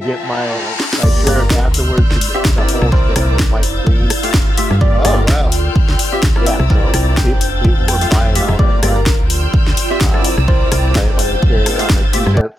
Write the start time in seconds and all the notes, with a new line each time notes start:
Already playing: F4 E5 G5 A5
0.09 reverse cymbal
0.80 snare
0.93 snare
1.03 A#3 F4 G4 D5 F5 A#5, kick, crash, sub drop
1.27 G1 A#3 F4 G4 D5, cross-stick, open hi-hat
1.40 A#4
1.50 A#4, kick, snare
1.64 D2
1.74 D5 C6 E6 F6 G6, open hi-hat
1.81 C5
1.98 kick
2.11 D2, snare
2.21 open hi-hat
2.34 C4 F4 G4 E5
2.45 D2, kick, snare
2.58 C4 E4 A#4 D5, cross-stick
2.68 E4 C5 A#5 D6, open hi-hat
2.82 C2, cross-stick
2.92 C4 E4 A#4 C5 D5, kick
3.02 D5
3.16 C2 C4 E4 A#4 D5, cross-stick, open hi-hat
3.39 kick, snare
3.52 F1
3.63 F4 F5 E6 G6 A6, open hi-hat
3.80 G5
3.87 kick
4.00 F1
4.10 cross-stick, open hi-hat
4.17 E6
4.23 A3 F4 G4 F5, open hi-hat
4.34 F1, kick, snare
4.57 A3 F4 G4 E5, open hi-hat
4.71 G2, cross-stick
4.81 A#3 F4 G4 D5 A#5, kick
5.05 G1 A#3 F4 G4 D5, cross-stick, open hi-hat
5.28 kick, snare
5.41 D2
5.52 D5 C6 E6 F6 G6, open hi-hat
5.70 C5
5.76 kick
5.88 D2, snare
5.99 open hi-hat
6.12 C4 F4 G4 E5
6.23 D2, kick, snare
6.36 C4 E4 A#4 D5, cross-stick
6.46 D4 C5 E5 A#5 D6, open hi-hat
6.60 C2 E5, cross-stick
6.70 C4 E4 A#4 D5, kick
6.94 C2 C4 E4 A#4 D5, cross-stick, open hi-hat
7.17 G5, kick, snare
7.30 F1
7.41 F4 F5 E6 G6 A6, open hi-hat
7.65 kick
7.78 F2
7.88 G5, cross-stick, open hi-hat
8.01 A3 F4 G4 F5, open hi-hat
8.12 F2, kick, snare
8.35 A3 F4 G4 E5, open hi-hat
8.48 F1, cross-stick
8.59 A#3 F4 G4 D5 A#5, kick
8.83 G1 A#3 F4 G4 D5, cross-stick, open hi-hat
8.96 A#4
9.06 A#4, kick, snare
9.19 D2
9.30 D5 C6 E6 F6 G6, open hi-hat
9.54 kick
9.66 D2, snare
9.73 C5
9.77 open hi-hat
9.90 C4 F4 G4 E5
10.01 D2, kick, snare
10.14 C4 E4 A#4 D5, cross-stick
10.24 D4 C5 A#5 D6, open hi-hat
10.38 C2, cross-stick
10.48 C4 E4 A#4 C5 D5, kick
10.72 C2 C4 E4 A#4 D5, cross-stick, open hi-hat
10.95 kick, snare
11.08 F1
11.19 F4 F5 E6 G6 A6, open hi-hat
11.42 kick
11.56 F1
11.66 cross-stick, open hi-hat
11.73 G5
11.79 A3 F4 G4 F5, open hi-hat
11.90 F1, kick, snare
12.13 A3 F4 G4 E5, open hi-hat
12.26 G2, cross-stick
12.37 A#3 F4 G4 D5 F5 A#5, kick